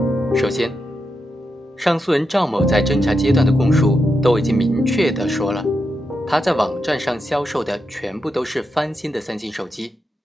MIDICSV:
0, 0, Header, 1, 2, 480
1, 0, Start_track
1, 0, Key_signature, -3, "minor"
1, 0, Tempo, 679502
1, 227, Time_signature, 3, 2, 24, 8
1, 715, Tempo, 757576
1, 1195, Tempo, 855920
1, 5680, End_track
2, 0, Start_track
2, 0, Title_t, "Grand piano"
2, 0, Program_c, 0, 0
2, 0, Control_c, 0, 64, 127
2, 0, Note_on_c, 0, 48, 42
2, 0, Note_on_c, 0, 55, 29
2, 0, Note_on_c, 0, 58, 27
2, 0, Note_on_c, 0, 60, 31
2, 0, Note_on_c, 0, 70, 53
2, 0, Note_on_c, 0, 72, 54
2, 0, Note_on_c, 0, 74, 42
2, 205, Note_off_c, 0, 48, 0
2, 218, Note_on_c, 0, 67, 40
2, 225, Note_off_c, 0, 70, 0
2, 241, Control_c, 0, 64, 0
2, 244, Note_off_c, 0, 72, 0
2, 244, Note_off_c, 0, 74, 0
2, 370, Control_c, 0, 64, 127
2, 945, Note_off_c, 0, 67, 0
2, 1644, Note_off_c, 0, 55, 0
2, 1645, Note_off_c, 0, 58, 0
2, 1646, Note_off_c, 0, 60, 0
2, 1649, Note_on_c, 0, 72, 31
2, 1658, Note_on_c, 0, 36, 30
2, 1683, Control_c, 0, 64, 0
2, 1813, Control_c, 0, 64, 127
2, 1856, Note_on_c, 0, 43, 25
2, 2049, Note_on_c, 0, 48, 28
2, 2256, Note_on_c, 0, 51, 27
2, 2461, Note_on_c, 0, 55, 23
2, 2679, Note_on_c, 0, 58, 26
2, 2886, Note_on_c, 0, 60, 24
2, 3119, Note_on_c, 0, 63, 20
2, 3366, Note_on_c, 0, 67, 22
2, 3624, Note_on_c, 0, 70, 25
2, 3721, Note_off_c, 0, 72, 0
2, 3730, Note_off_c, 0, 36, 0
2, 3870, Note_on_c, 0, 72, 18
2, 3928, Note_off_c, 0, 43, 0
2, 4121, Note_off_c, 0, 48, 0
2, 4328, Note_off_c, 0, 51, 0
2, 4534, Note_off_c, 0, 55, 0
2, 4751, Note_off_c, 0, 58, 0
2, 4958, Note_off_c, 0, 60, 0
2, 5191, Note_off_c, 0, 63, 0
2, 5369, Note_off_c, 0, 67, 0
2, 5370, Note_off_c, 0, 72, 0
2, 5374, Note_off_c, 0, 70, 0
2, 5680, End_track
0, 0, End_of_file